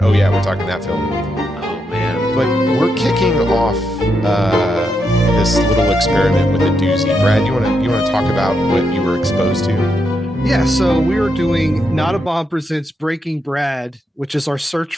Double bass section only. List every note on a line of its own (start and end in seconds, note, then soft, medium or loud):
0.00 0.23 G1 medium
0.85 1.29 D2 soft
1.90 2.34 A1 medium
2.95 3.38 A#1 medium
3.99 4.43 A1 medium
5.03 5.47 A#1 medium
6.07 6.51 G1 medium
7.12 7.56 G#1 medium
8.17 8.61 F1 medium
9.24 9.69 G1 soft
10.33 10.79 C2 soft
11.43 11.88 G1 soft